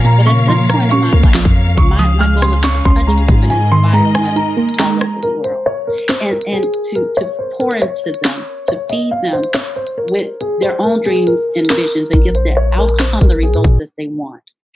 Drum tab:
HH |x-----------x-x-x-----x-x-x-----|x---x---------x-x-----x---x-x---|x-----------x-x-x-----xxxxx-----|x---x---------x-x-----x---x-x---|
CP |------------------------x-------|----------------x---------------|------------------------x-------|----------------x---------------|
SD |------------r-----------o-------|------------r---o---------------|------------r-----------o---r---|----------------o---------------|
BD |----------------------o---o-----|o-------------------o-------o---|--------------------------------|--------------------------------|

HH |x-----------x-x-x-----x-x-x-----|x---x---------x-x-----x---x-x---|x-----------x-x-x-----xxxxx-----|x---x---------x-x-----x---x-x---|
CP |------------------------x-------|----------------x---------------|------------------------x-------|----------------x---------------|
SD |------------------------o-------|----------------o---------------|------------------------o-------|----------------o---------------|
BD |--------------------------------|--------------------------------|--------------------------------|o-------------------o-------o---|